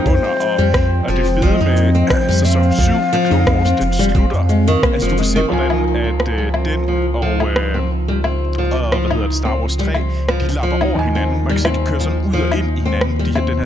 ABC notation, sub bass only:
X:1
M:4/4
L:1/16
Q:"Swing 16ths" 1/4=88
K:Dblyd
V:1 name="Sub bass" clef=bass
F,, z2 F,,3 F,,,3 F,,3 z F,,3 | F,, z2 F,,3 F,,,3 F,,3 z F,,,3 | D,,16- | D,,16 |
E,,16 |]